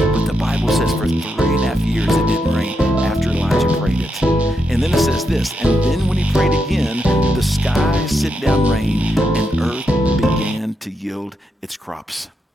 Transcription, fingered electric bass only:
Already playing: G1
0.15 A1
0.32 A1
1.03 E2
1.39 C2
1.74 A1
2.45 E2
2.80 C2
3.16 E1
3.87 B1
4.21 G#1
4.57 E1
5.28 B1
5.64 G#1
5.99 G1
6.70 D2
7.05 B1
7.40 G1
8.11 D2
8.46 G1
8.82 A1
9.52 E2
9.88 C2
10.23 A1

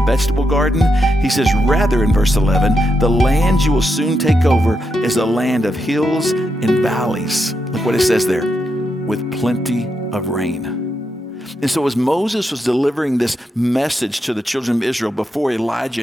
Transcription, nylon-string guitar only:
Already playing: B5
0.81 F#5
1.02 G5
1.46 G5
1.68 B5
2.55 F#5
2.77 G5
3.20 G5
3.42 B5
4.29 F#5
4.50 G5
4.94 F#4
5.16 A4
6.03 E4
6.24 F#4
6.68 F#4
6.90 A4
7.77 E4
7.98 F#4
8.42 F#4

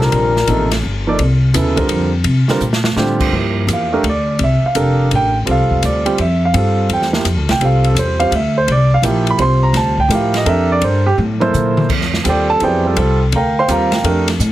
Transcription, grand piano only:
Already playing: D3 G3 C4 F4 A#4
0.48 C3 F3 A#3 D#4 A4
1.07 F3 A#3 D#4 A4 D5
1.54 C#3 F#3 B3 E4 A4
1.76 D3 G3 C4 F4 A#4
2.48 D3 G3 C4 F4 A#4
2.96 D3 G3 C4 F4 G4
3.33 F3 A#3 E4 G4
3.73 F5
3.92 A3 D4 G4 A#4
4.09 D5
4.44 E5
4.66 F5
4.75 D4 G4 A4 A#4
5.15 G5
5.45 G3 C4 F4 A4
5.51 F5
5.85 D5
6.05 G3 C4 F4 G4
6.21 E5
6.45 F5
6.53 G3 C4 F4 A4
6.93 G5
7.13 F3 A#3 E4 G4
7.51 G5
7.61 G3 C4 F4 A4 F5
7.87 A4
7.99 C5
8.20 G3 C4 F4 C5 F5
8.35 E5
8.58 C5
8.72 D5
8.94 F5
9.03 F3 A#3 E4 G4
9.31 B5
9.38 G3 C4 F4 C5 C6
9.63 A#5
9.77 A5
10.00 G5
10.10 F3 E4 G4 A#4
10.15 F5
10.36 D#5
10.46 D4 G4 A4 A#4 E5
10.72 D5
10.84 C5
11.06 G4
11.40 A#3 E4 A4 C5
12.24 G3 C4 F4 A4
12.28 G4 C5 D5 G5
12.50 A4 A5
12.62 F#3 B3 E4 G4 G#4 C5 D5 G5
12.85 G3 C4 F4 A4
12.96 G3 C4 F4 A4
13.36 A#4 F5 G5 A#5
13.59 C5 F5 G5 C6
13.68 G3 C4 F4 G4 G5 A#5
13.72 A#4 F5
14.04 A3 D4 G4 A#4

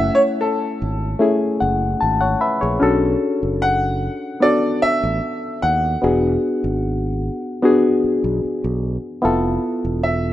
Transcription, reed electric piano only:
Already playing: A3 C#4 E4 G#5
1.19 A3 C#4 E4 G#4
1.60 F#5
2.01 A5
2.21 C#5 F#5
2.41 B4 E5 B5
2.61 G#4 C#5
2.80 C#4 D4 F#4 A4
4.40 B3 D4 F#4 A4
6.02 B3 D4 F#4 G#4
7.62 B3 D4 F#4 G#4
9.22 B3 E4 F4 A4

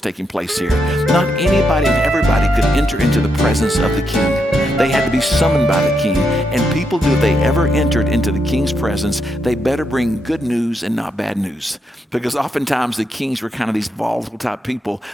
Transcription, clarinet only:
0.49 G#4
0.54 A4
1.06 C5
1.45 D5
1.84 E5
2.24 F5
3.62 A4
4.17 C#5
4.52 C#5
4.78 F5
4.93 E5
5.17 D5

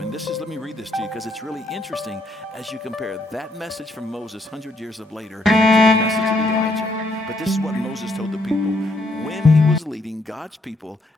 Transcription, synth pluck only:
Already playing: D#3 C5
0.93 G5
1.93 D5
2.93 D5
7.46 G3
8.51 D4
9.45 D#3

